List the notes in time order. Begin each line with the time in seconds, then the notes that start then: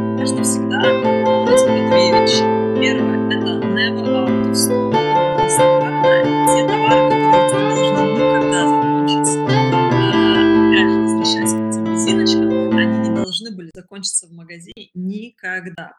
Already playing: A2 C4 G4
0.17 C4
0.37 A2
0.81 G4 C5
1.02 A2 A4
1.25 C5
1.45 C4 C5
1.66 A2 A4
1.91 C5
2.10 G4 A4
2.32 A2 G4
2.75 C4
2.98 A2 G4
3.41 G4
3.62 A2
4.06 C4
4.27 A2 G4
4.70 B4
4.91 D3 D4 F4 A4
5.15 C5
5.35 F4 A4
5.57 D3 C5
5.81 A4
6.00 F4 C5
6.23 D3 A4
6.47 C5
6.68 A4
6.87 D3 C5
7.10 A4
7.33 C5
7.51 D3 A4
7.76 C5
7.94 D4 A4
8.16 D3 C5
8.41 A4
8.60 D4
8.82 D3
9.27 A4
9.47 C3 F4 A4
9.72 F4 A4
9.89 B2 E4 G4
10.11 A2 E4 G4
10.35 E4
10.54 A3
10.76 A2 A3
11.21 A3
11.41 A2
11.86 E4
12.07 A2 G4
12.50 C5
12.71 A2 C4
13.16 G3